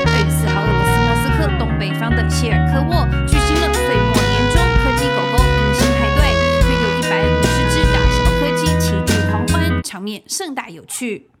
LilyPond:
<<
  \new Staff \with { instrumentName = "Trumpet" } { \time 4/4 \key e \lydian \tempo 4 = 73 ais'8 ais'4. r2 | gis'8 b'8 b'8 ais'8 b'8 b'8 cis''8 cis''8 | b'8 b'2. r8 | }
  \new Staff \with { instrumentName = "Clean electric guitar" } { \time 4/4 \key e \lydian dis16 cis'16 fis'16 cis'16 fis'16 ais16 fis'16 cis'16 dis16 cis'16 fis'16 cis'16 fis'16 ais16 fis'16 cis'16 | cis16 b16 fis'16 b16 fis'16 gis16 fis'16 b16 cis16 b16 fis'16 b16 fis'16 gis16 e16 b16 | e16 b16 dis'16 b16 dis'16 gis16 dis'16 b16 e16 b16 dis'16 b16 dis'16 gis16 dis'16 b16 | }
  \new Staff \with { instrumentName = "Fingered electric bass" } { \clef bass \time 4/4 \key e \lydian dis,8. b,,16 ais,,8 cis,8. r16 dis,8 dis,8 bis,,8 | cis,8. ais,,16 gis,,8 b,,8. r16 cis,8 cis,8 e,8~ | e,8. dis,16 b,,8 b,,8. r16 e,8 fis,8 eis,8 | }
  \new DrumStaff \with { instrumentName = "Drums" } \drummode { \time 4/4 r4 r4 r4 r4 | <hh bd>16 sn16 hh8 <hh sn>8 <hh bd>16 bd16 hh8 <hh bd>8 <hh sn>8 <hh bd>8 | <hh bd>8 hh8 <hh sn>8 <hh bd>16 bd16 <hh bd>8 hh8 <hh sn>8 hh8 | }
>>